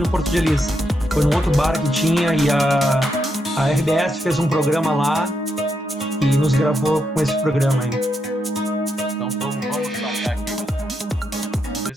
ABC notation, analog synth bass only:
X:1
M:4/4
L:1/16
Q:1/4=141
K:G#m
V:1 name="Analog synth bass" clef=bass
z G,,, G,,, G,,, z G,,, G,,, G,,, z A,,, A,,, A,,, z G,,, G,,, G,,, | z16 | z16 | z16 |
z16 | z16 | z16 |]